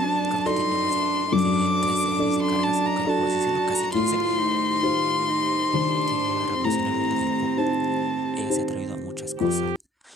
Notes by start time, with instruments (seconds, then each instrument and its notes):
Already playing: felt piano F#2 D4 A4 D5, ambient pad F#4 A4 D5, violin A5
0.03 cello D4
0.46 cello D#4, felt piano F#4 A4 D5, violin C6
0.89 cello D4
1.32 felt piano F#2, cello D4, violin D6
2.19 felt piano D4 A4 D5
2.43 violin C6
2.63 violin A5
2.86 violin A#5
3.07 felt piano D4 A4 D5, cello F#4, violin A5
3.73 violin A#5
3.93 felt piano A2, ambient pad D#3 G4 C5, cello F4, violin C6
4.38 cello D#4
4.83 felt piano D#4 G4 C5, cello F4
5.28 cello D#4
5.73 felt piano D#3 G4 C5, cello D4
6.64 felt piano A2, cello C4, violin A#5
7.57 felt piano D#4 G4 C5, violin A5
8.49 felt piano D#4 G4 C5
9.40 felt piano F2, ambient pad F4 G4 A4, cello G4